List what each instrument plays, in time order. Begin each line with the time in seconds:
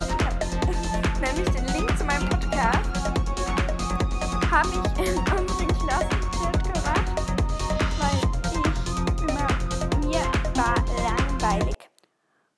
Already playing: ambient pad F3 C4, analog synth pad F4 C5 D#5
0.09 analog synth bass F1, acid bass F3, analog synth lead A#5, clap, closed hi-hat
0.20 acid bass D#3, analog synth lead F5, kick, clap, closed hi-hat
0.31 analog synth bass F1, analog synth lead F5, closed hi-hat
0.41 analog synth bass F1, acid bass F4, analog synth lead A5, open hi-hat, high bongo
0.52 analog synth bass F1, acid bass F3, closed hi-hat
0.62 kick, closed hi-hat
0.73 analog synth bass F1, open hi-hat
0.83 analog synth bass F1, acid bass F#3, open hi-hat
0.94 analog synth bass F1, acid bass A3, closed hi-hat, high bongo
1.04 acid bass F3, kick, clap, closed hi-hat
1.15 analog synth bass F1, closed hi-hat
1.26 analog synth bass F1, acid bass C4, open hi-hat
1.36 analog synth bass F1, acid bass F3, closed hi-hat
1.47 acid bass F#3, analog synth pad F#5, analog synth lead C#6, kick, closed hi-hat
1.57 analog synth bass F#1, analog synth lead F#5, closed hi-hat
1.68 analog synth bass F#1, acid bass F#3, analog synth lead F#5, open hi-hat
1.78 analog synth bass F#1, acid bass F#3, analog synth pad G#5, analog synth lead D#6, closed hi-hat
1.85 acid bass F3, analog synth lead F#5, analog synth pad C#6, kick, clap, closed hi-hat, high bongo
2.00 analog synth bass F#1, analog synth lead F#5, closed hi-hat
2.10 analog synth bass F#1, acid bass F#4, analog synth lead F6, open hi-hat
2.21 analog synth bass F#1, acid bass F#3, closed hi-hat
2.31 acid bass F#3, kick, closed hi-hat
2.42 analog synth bass F#1, closed hi-hat
2.52 analog synth bass F#1, acid bass A#3, open hi-hat, high bongo
2.63 analog synth bass F#1, acid bass F#3, closed hi-hat
2.73 acid bass F#3, kick, clap, closed hi-hat
2.84 analog synth bass F#1, closed hi-hat
2.95 analog synth bass F#1, acid bass F#3, open hi-hat
3.05 analog synth bass F#1, acid bass F#3, closed hi-hat, high bongo
3.16 acid bass F3, analog synth lead C#6, kick, closed hi-hat
3.26 analog synth bass F#1, analog synth lead C#5, closed hi-hat
3.37 analog synth bass F#1, acid bass F#4, analog synth lead C#5, open hi-hat
3.47 analog synth bass F#1, acid bass F#3, analog synth lead C#6, clap, closed hi-hat
3.58 acid bass F#3, analog synth lead C#5, kick, clap, closed hi-hat
3.69 analog synth bass F#1, analog synth lead C#5, closed hi-hat, high bongo
3.79 analog synth bass F#1, acid bass A#3, analog synth lead D#6, open hi-hat
3.90 analog synth bass F#1, acid bass F#3, closed hi-hat
4.00 acid bass F#3, kick, closed hi-hat
4.11 analog synth bass F#1, open hi-hat
4.21 analog synth bass F#1, acid bass F#3, open hi-hat, high bongo
4.32 analog synth bass F#1, acid bass F#3, closed hi-hat
4.43 acid bass F3, kick, clap, closed hi-hat
4.53 analog synth bass F#1, closed hi-hat
4.64 analog synth bass F#1, acid bass F#4, open hi-hat
4.74 analog synth bass F#1, acid bass F#3, closed hi-hat
4.85 acid bass F#3, analog synth lead G#5, kick, closed hi-hat, high bongo
4.95 analog synth bass F#1, analog synth lead C#5, closed hi-hat
5.06 analog synth bass F#1, acid bass A#3, analog synth lead C#5, open hi-hat
5.16 analog synth bass F#1, acid bass F#3, analog synth lead A#5, analog synth pad A#5, closed hi-hat
5.27 acid bass F#3, analog synth lead C#5, kick, clap, closed hi-hat
5.38 analog synth bass F#1, analog synth lead C#5, closed hi-hat, high bongo
5.48 analog synth bass F#1, acid bass F#3, analog synth lead C#6, open hi-hat
5.59 analog synth bass F#1, acid bass F#3, closed hi-hat
5.69 acid bass F3, kick, closed hi-hat
5.80 analog synth bass F#1, closed hi-hat
5.90 analog synth bass F#1, acid bass F#4, open hi-hat
6.01 analog synth bass F#1, acid bass F#3, closed hi-hat, high bongo
6.12 acid bass F#3, kick, clap, closed hi-hat
6.22 analog synth bass F#1, closed hi-hat
6.33 analog synth bass F#1, acid bass A#3, open hi-hat
6.43 analog synth bass F#1, acid bass F#3, closed hi-hat
6.54 acid bass F#3, analog synth lead F#5, kick, closed hi-hat, high bongo
6.64 analog synth bass F#1, analog synth lead F#4, closed hi-hat
6.75 analog synth bass F#1, acid bass F#3, analog synth lead F#4, open hi-hat
6.85 analog synth bass F#1, acid bass F#3, analog synth lead F5, clap, closed hi-hat
6.96 acid bass F3, analog synth lead F#4, kick, clap, closed hi-hat
7.07 analog synth bass F#1, analog synth lead F#4, closed hi-hat
7.17 analog synth bass F#1, acid bass F#4, analog synth lead D#5, open hi-hat, high bongo
7.28 analog synth bass F#1, acid bass F#3, closed hi-hat
7.38 acid bass F#3, kick, closed hi-hat, reverse cymbal
7.49 analog synth bass F#1, open hi-hat
7.59 analog synth bass F#1, acid bass F#4, open hi-hat
7.70 analog synth bass F#1, acid bass F#3, closed hi-hat, high bongo
7.81 acid bass F#3, kick, clap, closed hi-hat
7.91 analog synth bass F#1, closed hi-hat
8.02 analog synth bass F#1, acid bass F#3, open hi-hat
8.12 analog synth bass F#2, acid bass F#3, closed hi-hat
8.23 acid bass F3, ambient pad F3 C4, analog synth pad F4, analog synth lead C6, kick, closed hi-hat
8.33 analog synth bass F1, analog synth lead F5, closed hi-hat
8.44 analog synth bass F1, acid bass F3, analog synth lead F5, analog synth pad F5, open hi-hat
8.54 analog synth bass F1, acid bass F3, analog synth lead C6, closed hi-hat
8.65 acid bass D#3, analog synth lead F5, kick, clap, closed hi-hat, high bongo
8.76 analog synth bass F1, analog synth lead F5, closed hi-hat
8.86 analog synth bass F1, acid bass F4, analog synth lead D#6, open hi-hat
8.97 analog synth bass F1, acid bass F3, closed hi-hat
9.01 analog synth pad C5
9.07 acid bass F3, kick, closed hi-hat
9.18 analog synth bass F1, closed hi-hat
9.28 analog synth bass F1, acid bass C4, open hi-hat, high bongo
9.39 analog synth bass F1, acid bass F3, closed hi-hat
9.49 acid bass F3, kick, clap, closed hi-hat
9.60 analog synth bass F1, closed hi-hat
9.71 analog synth bass F1, acid bass F3, open hi-hat
9.81 analog synth bass F1, acid bass F3, closed hi-hat, high bongo
9.92 acid bass D#3, analog synth lead A#5, kick, closed hi-hat
10.02 analog synth bass F1, analog synth lead C5, closed hi-hat
10.13 analog synth bass F1, acid bass F4, analog synth lead C5, open hi-hat
10.23 analog synth bass F1, acid bass F3, analog synth lead C6, clap, closed hi-hat
10.34 acid bass F3, analog synth lead C5, kick, clap, closed hi-hat
10.45 analog synth bass F1, analog synth lead C5, closed hi-hat, high bongo
10.55 analog synth bass F1, acid bass C4, analog synth lead C6, open hi-hat
10.66 analog synth bass F1, acid bass F3, closed hi-hat
10.76 acid bass F3, kick, closed hi-hat
10.87 analog synth bass F1, open hi-hat
10.97 analog synth bass F1, acid bass F3, open hi-hat, high bongo
11.08 analog synth bass F1, acid bass F3, closed hi-hat
11.19 acid bass D#3, kick, clap, closed hi-hat
11.29 analog synth bass F1, closed hi-hat
11.40 analog synth bass F1, acid bass F4, open hi-hat
11.50 analog synth bass F1, acid bass F3, closed hi-hat
11.61 analog synth lead C6, kick, closed hi-hat, high bongo
11.71 analog synth bass F1, analog synth lead F5, closed hi-hat